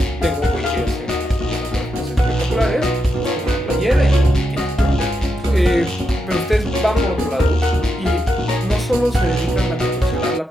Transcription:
Already playing: C#2 F4 C#5
0.00 A#3 C#4 F#4, kick, closed hi-hat, short guiro
0.20 F2 A#3 C#4 F#4 G#4 F5, closed hi-hat
0.34 closed hi-hat
0.42 D#2 A#4 F#5, kick, closed hi-hat, long guiro
0.53 A#3 D#4 F#4
0.64 G#4 F5, cross-stick, closed hi-hat
0.76 D#3 A#3 D#4 F#4, closed hi-hat
0.86 A#3 D#4 F#4, kick, closed hi-hat, short guiro
1.08 D#2 A#3 D#4 F#4 D#5, closed hi-hat, short guiro
1.17 D#5, closed hi-hat
1.25 D#5
1.30 D#5, kick, closed hi-hat, long guiro
1.41 A#1 A#3 D#4 F#4 D#5
1.47 D#5
1.51 A#3 D#4 F#4 D#5, cross-stick, closed hi-hat, short guiro
1.63 D#5, closed hi-hat
1.71 A#3 D#4 F#4, kick, closed hi-hat, short guiro
1.93 C#2 A#3 D#4 F#4, closed hi-hat
2.07 closed hi-hat
2.17 B1 B4 F#5, kick, closed hi-hat, long guiro
2.26 B3 D#4 F#4
2.39 cross-stick, closed hi-hat
2.50 B2 B3 D#4 F#4, closed hi-hat
2.59 B3 D#4 F4, kick, closed hi-hat, short guiro
2.81 B1 B3 D#4 F4 F#4 D#5, closed hi-hat, short guiro
2.94 closed hi-hat
3.04 kick, closed hi-hat, long guiro
3.14 F#2 B3 D#4 F#4
3.24 B3 D#4 F4 C#5, cross-stick, closed hi-hat, short guiro
3.39 closed hi-hat
3.46 B3 D#4 F#4 B4, kick, closed hi-hat, short guiro
3.68 B1 B3 C#4 D#4 F4 A#4, closed hi-hat
3.81 closed hi-hat
3.90 C#2 F#4 B4, kick, closed hi-hat, long guiro
4.02 G#3 C#4 F#4
4.12 F4 C#5, cross-stick, closed hi-hat
4.24 C#3 G#3 C#4 F#4, closed hi-hat
4.35 G#3 C#4 F#4, kick, closed hi-hat, short guiro
4.57 C#2 G#3 C#4 F#4 D#5, closed hi-hat, short guiro
4.69 closed hi-hat
4.78 C#2 G#4 F5, kick, closed hi-hat, long guiro
4.90 G#1 G#3 C#4 F4
4.99 G#3 C#4 F4 B4 G#5, cross-stick, closed hi-hat, short guiro
5.12 closed hi-hat
5.21 G#3 C#4 F4, kick, closed hi-hat, short guiro
5.44 C#2 G#3 C#4 F4, cross-stick, closed hi-hat
5.55 closed hi-hat
5.65 F#2 A#4 F#5, kick, closed hi-hat, long guiro
5.77 A#3 C#4 F#4
5.87 cross-stick, closed hi-hat
5.98 F#3 A#3 C#4 F#4, closed hi-hat
6.09 A#3 C#4 F#4, kick, closed hi-hat, short guiro
6.30 F#2 A#3 C#4 F#4 D#5, closed hi-hat, short guiro
6.42 closed hi-hat
6.53 kick, closed hi-hat, long guiro
6.64 C#2 A#3 C#4 F#4
6.74 A#3 C#4 F4 F#4 C#5, cross-stick, closed hi-hat, short guiro
6.87 closed hi-hat
6.95 A#3 C#4 F4 A#4, kick, closed hi-hat, short guiro
7.18 F2 A#3 B3 C#4 G#4, closed hi-hat
7.30 closed hi-hat
7.39 D#2 D#4 A#4, kick, closed hi-hat, long guiro
7.51 A#3 D#4 F#4
7.62 A#4 F#5, cross-stick, closed hi-hat
7.73 D#3 A#3 D#4 F#4, closed hi-hat
7.82 A#3 D#4 F4, kick, closed hi-hat, short guiro
8.03 D#2 A#3 D#4 F#4 G#4 F5, closed hi-hat, short guiro
8.17 closed hi-hat
8.27 A#4 F#5, kick, closed hi-hat, long guiro
8.38 A#1 A#3 D#4 F#4
8.48 A#3 D#4 G#4 C#5 A#5, cross-stick, closed hi-hat, short guiro
8.61 closed hi-hat
8.70 A#3 D#4 F#4, kick, closed hi-hat, short guiro
8.92 C2 A#3 D#4 F#4, closed hi-hat
9.05 closed hi-hat
9.13 B1 B4 F#5, kick, closed hi-hat, long guiro
9.25 B3 D#4 F#4
9.37 cross-stick, closed hi-hat
9.47 B2 B3 D#4 F#4, closed hi-hat
9.57 B3 D#4 F#4, kick, closed hi-hat, short guiro
9.79 B1 B3 D#4 F#4 D#5, closed hi-hat, short guiro
9.92 closed hi-hat
10.01 F#4 C#5, kick, closed hi-hat, long guiro
10.12 F#2 B3 D#4 G#4
10.22 B3 D#4 F#4 D#5, cross-stick, closed hi-hat, short guiro
10.35 closed hi-hat

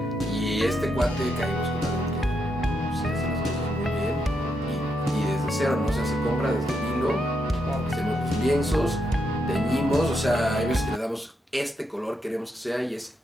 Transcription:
Already playing: A2 C#3 E3 A3 B3 C#4 E4 B4
0.20 A1 B3, snare, closed hi-hat
0.60 F#1 C#4 D#5
0.98 E1 E2 B2 D#3 G#3 B3 G#4 B4, kick, crash
1.04 G#3 B3 G#4
1.42 E1 B3 F#5 C#6
1.82 E1 G#3, snare, ride, tambourine
2.22 G#1 B3 G#5, kick
2.63 E1 D#3 G#3 G#5, kick, ride
2.67 B3 G#4
3.04 E1 G#4 E5
3.44 E1 B3, snare, ride, tambourine
3.84 E1 B3 G#4 E5
3.88 D#3 G#3
4.23 D2 D3 A3 B3 F#4 D5, kick, ride
4.29 B3 F#4
4.66 D2 B3
5.06 D2 A3 A5, snare, ride, tambourine
5.47 F#2 B3 C#5
5.87 D2 D3 A3 B4, kick, ride
5.91 B3 F#4
6.29 D2 F#4
6.49 A4
6.69 D2 B3 D5, snare, ride, tambourine
7.08 D2 B3 F#4 D#5
7.14 A3
7.48 E1 E2 B2 G#3, kick, ride
7.52 D#3 G#3 B3
7.90 E1 B3 F#5
8.30 E1 G#3, snare, ride, tambourine
8.72 G#1 B3 G#5, kick
9.11 E1 D#3 G#3 G#5, kick, ride
9.15 B3 G#4
9.53 E1 G#4 E5
9.93 E1 B3, snare, ride, tambourine
10.31 E1 B3 G#4 E5
10.36 D#3 G#3
10.72 D2 D3 A3 F#4 B4 G#5, kick, ride
10.76 A3 B3
10.81 F#4

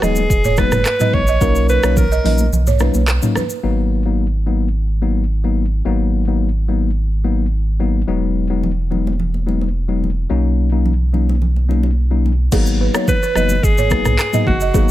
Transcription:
0.02 D#1 F#3 G#3 B3 D#4 G#4 D#5, cross-stick, low conga, shaker
0.16 high conga, shaker
0.30 E1, kick, shaker
0.44 C#5, mid tom, high conga, shaker
0.57 F#3 G#3 B3 D#4 B4, kick, cross-stick, high conga, shaker
0.72 F#1, cross-stick, mid tom, high conga, shaker
0.85 cross-stick, clap, shaker
1.00 F#3 G#3 B3 D#4 D#5, mid tom, shaker
1.13 A#1 C#5, kick, high conga, low conga
1.27 D#5, shaker
1.41 B1 F#3 A#3 C#4 D#4 A#4, kick, shaker
1.55 shaker
1.69 B4, shaker
1.83 B1 F#3 A#3 C#4 D#4 C#5, cross-stick, shaker
1.97 A#4, kick, low conga, shaker
2.12 D#5, shaker
2.24 A#1 F#3 A#3 C#4 D#4 D#5, open hi-hat, low conga
2.38 high conga, shaker
2.52 B1, low conga, shaker
2.67 C#5, mid tom, high conga, shaker
2.79 F#3 A#3 C#4 D#4 B4, cross-stick, high conga, shaker
2.94 B1, high conga, shaker
3.08 cross-stick, clap, shaker
3.22 F#3 A#3 C#4 D#4, mid tom, shaker
3.35 B4, cross-stick, high conga, low conga, shaker
3.50 shaker
3.63 G#1 F#3 A#3 B3 D#4
4.05 F#3 A#3 B3 D#4
4.46 F#3 A#3 B3 D#4
5.02 F#3 A#3 B3 D#4
5.44 F#3 A#3 B3 D#4
5.85 G#1 F#3 A#3 B3 D#4
6.27 F#3 A#3 B3 D#4
6.68 F#3 A#3 B3 D#4
7.24 F#3 A#3 B3 D#4
7.80 F#3 A#3 B3 D#4
8.07 E1 F#3 G#3 B3 D#4
8.50 F#3 G#3 B3 D#4
8.63 low conga
8.91 F#3 G#3 B3 D#4, low conga
9.07 high conga
9.20 low conga
9.34 high conga
9.46 F#3 G#3 B3 D#4, high conga
9.61 high conga
9.88 F#3 G#3 B3 D#4
10.04 high conga, low conga
10.30 B1 F#3 A#3 C#4 D#4
10.72 F#3 A#3 C#4 D#4
10.86 low conga
11.13 F#3 A#3 C#4 D#4, low conga
11.29 high conga
11.42 low conga
11.56 high conga
11.69 F#3 A#3 C#4 D#4, high conga
11.83 high conga
12.11 F#3 A#3 C#4 D#4
12.26 high conga, low conga
12.52 G#1 F#3 A#3 B3 D#4 G#4, kick, crash, shaker
12.66 shaker
12.81 B4
12.94 F#3 A#3 B3 D#4 C#5, cross-stick, shaker
13.08 B4, kick, low conga, shaker
13.23 B4, shaker
13.35 F#1 F#3 A#3 B3 D#4 B4 D#5, cross-stick, low conga, shaker
13.49 high conga, shaker
13.63 G#1 G#4, kick, shaker
13.78 C#5, mid tom, high conga, shaker
13.90 F#3 A#3 B3 D#4 B4, kick, cross-stick, high conga, shaker
14.05 B1, cross-stick, mid tom, high conga, shaker
14.19 cross-stick, clap, shaker
14.33 F#3 A#3 B3 D#4 D#5, mid tom, shaker
14.47 F#1 F#4, kick, high conga, low conga
14.61 D#5, shaker
14.74 G#1 F#3 A#3 B3 D#4 G#4, kick, shaker

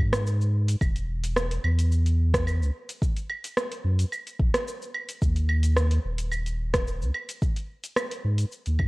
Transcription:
0.00 G#2
0.13 cross-stick, closed hi-hat, cabasa
0.27 cabasa
0.41 cabasa
0.68 closed hi-hat, cabasa
0.81 E1, kick, cabasa, claves
0.96 closed hi-hat, cabasa
1.24 closed hi-hat, cabasa
1.36 cross-stick, cabasa
1.51 closed hi-hat, cabasa
1.64 E2, claves
1.79 closed hi-hat, cabasa
1.92 cabasa
2.06 closed hi-hat, cabasa
2.34 kick, cross-stick, closed hi-hat, cabasa
2.47 cabasa, claves
2.61 C#2, cabasa
2.89 closed hi-hat, cabasa
3.02 kick, cabasa
3.16 closed hi-hat, cabasa
3.29 claves
3.44 closed hi-hat, cabasa
3.57 cross-stick, cabasa
3.71 closed hi-hat, cabasa
3.84 F#2
3.99 closed hi-hat, cabasa
4.12 cabasa, claves
4.27 closed hi-hat, cabasa
4.39 A#1, kick
4.54 cross-stick, closed hi-hat, cabasa
4.68 cabasa
4.82 cabasa
4.95 claves
5.09 closed hi-hat, cabasa
5.22 D#2, kick, cabasa
5.36 closed hi-hat, cabasa
5.49 claves
5.63 closed hi-hat, cabasa
5.77 cross-stick, cabasa
5.91 closed hi-hat, cabasa
6.05 D#1
6.18 closed hi-hat, cabasa
6.32 cabasa, claves
6.46 closed hi-hat, cabasa
6.74 kick, cross-stick, closed hi-hat, cabasa
6.87 cabasa
7.01 C#2, cabasa
7.14 claves
7.29 closed hi-hat, cabasa
7.42 kick, cabasa
7.56 closed hi-hat, cabasa
7.84 closed hi-hat, cabasa
7.96 cross-stick, cabasa, claves
8.11 closed hi-hat, cabasa
8.24 G#2
8.38 closed hi-hat, cabasa
8.52 cabasa
8.66 D#2, closed hi-hat, cabasa
8.79 G#2, kick, claves

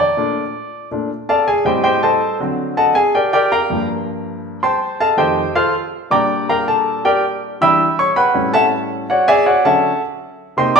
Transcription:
0.00 D5
0.17 A#2 A3 D4
0.91 A#2 A3 D4
1.29 A4 D5 F5 A5
1.48 G#4 G#5
1.65 A2 G3 C4 G4 C5 D#5 G5
1.84 G4 C5 D#5 G5
2.03 A4 C5 D#5 A5
2.40 D3 F#3 C4
2.77 A4 D#5 F#5 A5
2.95 G#4 G#5
3.15 G4 A#4 D5 G5
3.33 G4 A#4 D5 G5
3.52 A#4 F5 G5 A#5
3.70 G2 F3 A#3
4.63 C5 G5 A5 C6
5.00 A4 D#5 F5 A5
5.17 F2 D#3 A3 G4 C5 D#5 G5
5.56 F4 A4 C5 F5
6.11 A#2 G3 D4 D5 G5 A#5 D6
6.49 A#4 F5 G5 A#5
6.68 A4 A5
7.05 G4 A#4 D5 G5
7.61 E3 G3 D4 E5 G5 B5 E6
7.99 C#5 C#6
8.16 B4 F#5 G5 B5
8.34 A2 G3 C#4
8.54 A4 E5 F#5 A5
9.10 F#4 C#5 D5 F#5
9.28 G#4 D5 E5 G#5
9.46 F#4 C#5 D5 F#5
9.65 D3 F#3 C#4 A4 E5 F#5 A5
10.57 C3 A#3 D#4 C5 D#5 G5 C6
10.76 D5 G5 A#5 D6

